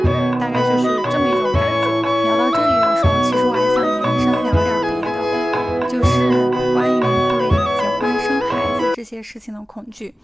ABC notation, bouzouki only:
X:1
M:3/4
L:1/8
Q:"Swing" 1/4=120
K:Bmix
V:1 name="Bouzouki"
[B,,D,B,F]2 [B,,D,B,F] [D,B,F] [B,,D,B,F] [D,B,F] | [A,,E,CE]2 [A,,E,CE] [E,CE] [A,,E,CE] [E,CE] | [B,,F,B,D]2 [B,,F,B,D] [F,B,D] [B,,F,B,D] [F,B,D] | [G,,E,B,E]2 [G,,E,B,E] [E,B,E] [G,,E,B,E] [E,B,E] |
[B,,D,B,F]2 [B,,D,B,F] [D,B,F] [B,,D,B,F]2 | [G,,E,B,E]2 [G,,E,B,E]2 [G,,E,B,E] [E,B,E] |]